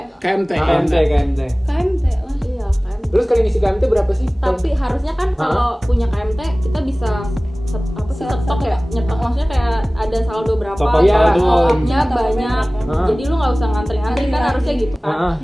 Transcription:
0.56 0.69 B1 medium
0.56 kick medium
0.56 cabasa soft
0.87 1.43 B1 medium
0.87 cabasa medium
1.05 cabasa soft
1.18 kick medium
1.18 cabasa soft
1.36 cabasa soft
1.49 2.21 B1 medium
1.49 cabasa medium
1.67 cabasa soft
1.80 kick medium
1.80 cabasa soft
1.98 cabasa soft
2.11 cabasa medium
2.29 2.50 F#1 medium
2.29 cabasa soft
2.42 kick medium
2.42 cabasa soft
2.60 2.74 A1 medium
2.60 cabasa soft
2.72 2.96 F#1 medium
2.72 cabasa medium
2.91 cabasa soft
3.04 3.17 B1 medium
3.04 kick medium
3.04 cabasa soft
3.34 3.91 B1 medium
3.34 cabasa medium
3.53 cabasa soft
3.66 kick medium
3.66 cabasa soft
3.84 cabasa soft
3.96 4.53 B1 medium
3.96 cabasa medium
4.14 cabasa soft
4.27 kick loud
4.27 cabasa soft
4.45 cabasa soft
4.58 4.78 B1 medium
4.58 cabasa medium
4.76 5.22 F#1 medium
4.76 cabasa soft
4.89 kick loud
4.89 cabasa soft
5.07 cabasa soft
5.20 5.33 B1 medium
5.20 cabasa medium
5.38 cabasa soft
5.51 5.64 B1 medium
5.51 10.42 E3 medium
5.51 10.42 B3 medium
5.51 7.96 F#4 medium
5.51 10.42 G4 medium
5.51 kick medium
5.51 cabasa soft
5.82 6.38 B1 loud
5.82 frame drum medium
5.82 cabasa medium
6.00 cabasa soft
6.13 kick loud
6.13 cabasa soft
6.31 cabasa soft
6.44 7.16 B1 medium
6.44 cabasa medium
6.62 cabasa soft
6.75 kick loud
6.75 cabasa soft
6.93 cabasa soft
7.06 frame drum medium
7.06 cabasa medium
7.23 7.44 F#1 medium
7.23 cabasa soft
7.37 kick loud
7.37 cabasa soft
7.55 7.69 A1 loud
7.55 cabasa soft
7.67 7.91 F#1 medium
7.67 cabasa medium
7.86 cabasa soft
7.98 8.11 B1 medium
7.98 10.44 E4 medium
7.98 kick medium
7.98 cabasa soft
8.29 8.85 B1 medium
8.29 frame drum medium
8.29 cabasa medium
8.48 cabasa soft
8.60 kick loud
8.60 cabasa soft
8.78 cabasa soft
8.91 9.47 B1 medium
8.91 cabasa medium
9.09 frame drum medium
9.09 cabasa soft
9.22 kick loud
9.22 cabasa soft
9.40 cabasa soft
9.53 9.73 B1 medium
9.53 cabasa medium
9.71 10.16 F#1 medium
9.71 cabasa soft
9.84 kick loud
9.84 cabasa soft
10.02 cabasa soft
10.15 10.28 B1 medium
10.15 cabasa medium
10.33 cabasa soft
10.46 10.59 B1 medium
10.46 14.96 B3 medium
10.46 14.96 D4 medium
10.46 12.91 F#4 medium
10.46 kick loud
10.46 cabasa soft
10.77 11.33 B1 medium
10.77 cabasa medium
10.95 cabasa soft
11.08 cabasa soft
11.26 cabasa soft
11.39 12.11 B1 medium
11.39 kick medium
11.39 cabasa medium
11.57 cabasa soft
11.70 finger snap medium
11.70 cabasa soft
11.88 cabasa soft
12.00 kick loud
12.00 cabasa medium
12.19 12.39 F#1 medium
12.19 cabasa soft
12.32 cabasa soft
12.49 12.64 A1 loud
12.49 frame drum medium
12.49 cabasa soft
12.62 12.86 F#1 medium
12.62 cabasa medium
12.80 frame drum medium
12.80 cabasa soft
12.93 13.06 B1 medium
12.93 14.96 E4 medium
12.93 kick loud
12.93 cabasa soft
13.24 13.80 B1 loud
13.24 cabasa medium
13.43 cabasa soft
13.55 cabasa soft
13.74 cabasa soft
13.86 14.42 B1 medium
13.86 kick medium
13.86 cabasa medium
14.04 cabasa soft
14.17 finger snap medium
14.17 cabasa soft
14.35 cabasa soft
14.48 14.67 B1 loud
14.48 kick loud
14.48 cabasa medium
14.66 14.96 F#1 medium
14.66 cabasa soft
14.79 cabasa soft

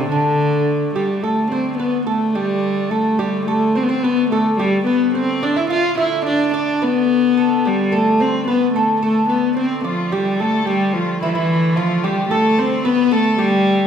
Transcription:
0.00 0.11 C3 medium
0.00 1.24 D3 medium
0.00 1.24 A3 medium
0.00 0.12 C4 medium
0.11 0.92 D3 medium
0.11 0.92 D4 medium
0.96 1.24 G3 medium
0.96 1.23 G4 medium
1.23 5.70 D3 medium
1.23 1.51 A3 medium
1.23 5.70 A3 medium
1.23 1.51 A4 medium
1.52 1.78 C4 medium
1.52 1.79 C5 medium
1.79 2.05 B3 medium
1.79 2.06 B4 medium
2.07 2.36 A3 medium
2.07 2.35 A4 medium
2.35 2.92 G3 medium
2.35 2.91 G4 medium
2.90 3.21 A3 medium
2.90 3.19 A4 medium
3.19 3.46 G3 medium
3.19 3.47 G4 medium
3.47 3.78 A3 medium
3.47 3.75 A4 medium
3.75 3.84 C4 medium
3.75 3.88 C5 medium
3.83 3.90 B3 medium
3.89 4.04 C4 medium
3.89 4.04 C5 medium
4.03 4.30 B3 medium
4.03 4.32 B4 medium
4.31 4.57 A3 medium
4.31 4.58 A4 medium
4.59 4.85 G3 medium
4.59 4.86 G4 medium
4.87 5.13 B3 medium
4.87 5.14 B4 medium
5.15 5.44 C4 medium
5.15 5.41 C5 medium
5.43 5.59 D4 medium
5.43 5.56 D5 medium
5.56 5.71 E4 medium
5.56 5.70 E5 medium
5.70 10.13 D3 medium
5.70 10.13 A3 medium
5.70 5.97 F4 loud
5.70 5.97 F5 medium
5.97 6.24 E4 medium
5.97 6.26 E5 medium
6.26 6.52 D4 medium
6.26 6.52 D5 medium
6.54 6.85 D4 medium
6.54 6.82 D5 medium
6.82 7.68 B3 medium
6.82 7.39 B4 medium
7.37 7.65 A4 medium
7.65 7.96 G3 medium
7.65 7.93 G4 medium
7.92 8.23 A3 medium
7.92 8.20 A4 medium
8.20 8.48 C4 medium
8.20 8.47 C5 medium
8.48 8.73 B3 medium
8.48 8.76 B4 medium
8.75 9.00 A3 medium
8.75 9.01 A4 medium
9.02 9.28 A3 medium
9.02 9.31 A4 medium
9.29 9.55 B3 medium
9.29 9.56 B4 medium
9.56 9.83 C4 medium
9.56 9.84 C5 medium
9.84 10.14 F3 medium
9.84 10.13 F4 medium
9.84 10.10 D5 medium
10.11 13.86 D3 medium
10.11 10.42 G3 medium
10.11 13.86 A3 medium
10.11 10.37 G4 medium
10.11 10.39 G4 medium
10.38 10.67 A3 medium
10.38 10.67 A4 medium
10.66 10.95 G3 medium
10.66 10.92 G4 medium
10.66 11.23 G4 medium
10.93 11.21 F3 medium
10.93 11.19 F4 medium
11.21 11.29 E3 medium
11.21 11.33 E4 medium
11.21 11.34 E4 medium
11.28 11.36 F3 medium
11.33 11.77 E3 medium
11.33 11.78 E4 medium
11.33 11.77 E4 medium
11.76 12.06 F3 medium
11.76 12.05 F4 medium
12.03 12.30 G3 medium
12.03 12.33 G4 medium
12.03 12.30 G4 medium
12.30 12.61 A3 medium
12.30 12.58 A4 medium
12.30 12.60 A4 medium
12.58 12.87 C4 medium
12.58 12.84 C5 medium
12.85 13.14 B3 loud
12.85 13.11 B4 medium
12.85 13.13 B4 medium
13.11 13.39 A3 medium
13.11 13.38 A4 medium
13.11 13.41 A4 medium
13.38 13.86 G3 medium
13.38 13.86 G4 medium

